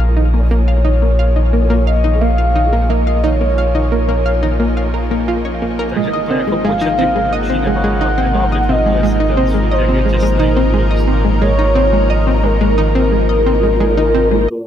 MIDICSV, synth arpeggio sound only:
0, 0, Header, 1, 2, 480
1, 0, Start_track
1, 0, Tempo, 681818
1, 356, Time_signature, 4, 2, 24, 8
1, 10212, End_track
2, 0, Start_track
2, 0, Title_t, "Synth arpeggio sound"
2, 0, Program_c, 0, 84
2, 116, Note_on_c, 0, 63, 75
2, 171, Note_off_c, 0, 63, 0
2, 238, Note_on_c, 0, 58, 69
2, 292, Note_off_c, 0, 58, 0
2, 359, Note_on_c, 0, 58, 97
2, 391, Note_off_c, 0, 58, 0
2, 477, Note_on_c, 0, 77, 75
2, 532, Note_off_c, 0, 77, 0
2, 596, Note_on_c, 0, 63, 97
2, 679, Note_off_c, 0, 63, 0
2, 718, Note_on_c, 0, 58, 69
2, 750, Note_off_c, 0, 58, 0
2, 838, Note_on_c, 0, 77, 75
2, 870, Note_off_c, 0, 77, 0
2, 957, Note_on_c, 0, 63, 73
2, 1012, Note_off_c, 0, 63, 0
2, 1078, Note_on_c, 0, 58, 71
2, 1132, Note_off_c, 0, 58, 0
2, 1197, Note_on_c, 0, 58, 97
2, 1230, Note_off_c, 0, 58, 0
2, 1317, Note_on_c, 0, 77, 78
2, 1372, Note_off_c, 0, 77, 0
2, 1437, Note_on_c, 0, 63, 90
2, 1519, Note_off_c, 0, 63, 0
2, 1558, Note_on_c, 0, 58, 72
2, 1590, Note_off_c, 0, 58, 0
2, 1677, Note_on_c, 0, 77, 70
2, 1710, Note_off_c, 0, 77, 0
2, 1799, Note_on_c, 0, 63, 81
2, 1853, Note_off_c, 0, 63, 0
2, 1920, Note_on_c, 0, 58, 72
2, 1974, Note_off_c, 0, 58, 0
2, 2041, Note_on_c, 0, 58, 100
2, 2072, Note_off_c, 0, 58, 0
2, 2161, Note_on_c, 0, 77, 73
2, 2214, Note_off_c, 0, 77, 0
2, 2279, Note_on_c, 0, 63, 93
2, 2360, Note_off_c, 0, 63, 0
2, 2399, Note_on_c, 0, 58, 74
2, 2431, Note_off_c, 0, 58, 0
2, 2520, Note_on_c, 0, 77, 74
2, 2551, Note_off_c, 0, 77, 0
2, 2639, Note_on_c, 0, 63, 72
2, 2693, Note_off_c, 0, 63, 0
2, 2759, Note_on_c, 0, 58, 79
2, 2813, Note_off_c, 0, 58, 0
2, 2877, Note_on_c, 0, 58, 97
2, 2910, Note_off_c, 0, 58, 0
2, 2997, Note_on_c, 0, 77, 70
2, 3052, Note_off_c, 0, 77, 0
2, 3117, Note_on_c, 0, 63, 98
2, 3199, Note_off_c, 0, 63, 0
2, 3236, Note_on_c, 0, 58, 77
2, 3269, Note_off_c, 0, 58, 0
2, 3357, Note_on_c, 0, 77, 69
2, 3390, Note_off_c, 0, 77, 0
2, 3477, Note_on_c, 0, 70, 71
2, 3532, Note_off_c, 0, 70, 0
2, 3598, Note_on_c, 0, 58, 95
2, 3680, Note_off_c, 0, 58, 0
2, 3717, Note_on_c, 0, 65, 78
2, 3750, Note_off_c, 0, 65, 0
2, 3836, Note_on_c, 0, 73, 71
2, 3892, Note_off_c, 0, 73, 0
2, 3957, Note_on_c, 0, 58, 72
2, 3990, Note_off_c, 0, 58, 0
2, 4077, Note_on_c, 0, 70, 97
2, 4132, Note_off_c, 0, 70, 0
2, 4199, Note_on_c, 0, 56, 76
2, 4231, Note_off_c, 0, 56, 0
2, 4319, Note_on_c, 0, 75, 75
2, 4351, Note_off_c, 0, 75, 0
2, 4438, Note_on_c, 0, 60, 73
2, 4493, Note_off_c, 0, 60, 0
2, 4558, Note_on_c, 0, 56, 68
2, 4612, Note_off_c, 0, 56, 0
2, 4678, Note_on_c, 0, 56, 98
2, 4710, Note_off_c, 0, 56, 0
2, 4797, Note_on_c, 0, 63, 95
2, 4830, Note_off_c, 0, 63, 0
2, 4918, Note_on_c, 0, 60, 98
2, 5000, Note_off_c, 0, 60, 0
2, 5039, Note_on_c, 0, 56, 75
2, 5070, Note_off_c, 0, 56, 0
2, 5157, Note_on_c, 0, 75, 80
2, 5190, Note_off_c, 0, 75, 0
2, 5278, Note_on_c, 0, 60, 72
2, 5332, Note_off_c, 0, 60, 0
2, 5398, Note_on_c, 0, 56, 70
2, 5452, Note_off_c, 0, 56, 0
2, 5517, Note_on_c, 0, 56, 99
2, 5550, Note_off_c, 0, 56, 0
2, 5638, Note_on_c, 0, 63, 98
2, 5670, Note_off_c, 0, 63, 0
2, 5757, Note_on_c, 0, 60, 98
2, 5840, Note_off_c, 0, 60, 0
2, 5877, Note_on_c, 0, 56, 71
2, 5910, Note_off_c, 0, 56, 0
2, 5999, Note_on_c, 0, 75, 74
2, 6031, Note_off_c, 0, 75, 0
2, 6118, Note_on_c, 0, 60, 76
2, 6172, Note_off_c, 0, 60, 0
2, 6238, Note_on_c, 0, 56, 73
2, 6292, Note_off_c, 0, 56, 0
2, 6357, Note_on_c, 0, 56, 95
2, 6390, Note_off_c, 0, 56, 0
2, 6478, Note_on_c, 0, 63, 94
2, 6510, Note_off_c, 0, 63, 0
2, 6597, Note_on_c, 0, 60, 95
2, 6680, Note_off_c, 0, 60, 0
2, 6719, Note_on_c, 0, 56, 74
2, 6751, Note_off_c, 0, 56, 0
2, 6839, Note_on_c, 0, 75, 74
2, 6871, Note_off_c, 0, 75, 0
2, 6960, Note_on_c, 0, 60, 74
2, 7013, Note_off_c, 0, 60, 0
2, 7078, Note_on_c, 0, 56, 79
2, 7133, Note_off_c, 0, 56, 0
2, 7199, Note_on_c, 0, 56, 97
2, 7231, Note_off_c, 0, 56, 0
2, 7318, Note_on_c, 0, 63, 98
2, 7350, Note_off_c, 0, 63, 0
2, 7438, Note_on_c, 0, 60, 98
2, 7520, Note_off_c, 0, 60, 0
2, 7559, Note_on_c, 0, 56, 79
2, 7591, Note_off_c, 0, 56, 0
2, 7678, Note_on_c, 0, 75, 74
2, 7710, Note_off_c, 0, 75, 0
2, 7797, Note_on_c, 0, 60, 74
2, 7852, Note_off_c, 0, 60, 0
2, 7917, Note_on_c, 0, 56, 74
2, 7972, Note_off_c, 0, 56, 0
2, 8036, Note_on_c, 0, 56, 98
2, 8069, Note_off_c, 0, 56, 0
2, 8157, Note_on_c, 0, 63, 98
2, 8190, Note_off_c, 0, 63, 0
2, 8274, Note_on_c, 0, 60, 97
2, 8358, Note_off_c, 0, 60, 0
2, 8397, Note_on_c, 0, 56, 69
2, 8430, Note_off_c, 0, 56, 0
2, 8518, Note_on_c, 0, 75, 81
2, 8550, Note_off_c, 0, 75, 0
2, 8637, Note_on_c, 0, 60, 70
2, 8692, Note_off_c, 0, 60, 0
2, 8756, Note_on_c, 0, 56, 69
2, 8811, Note_off_c, 0, 56, 0
2, 8876, Note_on_c, 0, 56, 99
2, 8909, Note_off_c, 0, 56, 0
2, 8996, Note_on_c, 0, 63, 99
2, 9029, Note_off_c, 0, 63, 0
2, 9118, Note_on_c, 0, 60, 91
2, 9200, Note_off_c, 0, 60, 0
2, 9236, Note_on_c, 0, 56, 71
2, 9269, Note_off_c, 0, 56, 0
2, 9357, Note_on_c, 0, 75, 75
2, 9390, Note_off_c, 0, 75, 0
2, 9478, Note_on_c, 0, 60, 83
2, 9533, Note_off_c, 0, 60, 0
2, 9598, Note_on_c, 0, 56, 75
2, 9652, Note_off_c, 0, 56, 0
2, 9718, Note_on_c, 0, 56, 98
2, 9750, Note_off_c, 0, 56, 0
2, 9838, Note_on_c, 0, 63, 99
2, 9870, Note_off_c, 0, 63, 0
2, 9958, Note_on_c, 0, 60, 99
2, 10040, Note_off_c, 0, 60, 0
2, 10077, Note_on_c, 0, 56, 77
2, 10110, Note_off_c, 0, 56, 0
2, 10212, End_track
0, 0, End_of_file